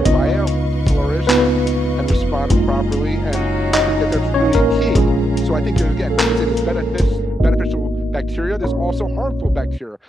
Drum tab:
HH |xxxxxx|xxxxxx|xxxxxx|xxxxxx|
CP |---x--|---x--|---x--|------|
SD |------|------|------|---r--|
BD |o-o--o|o----o|o-o--o|o----o|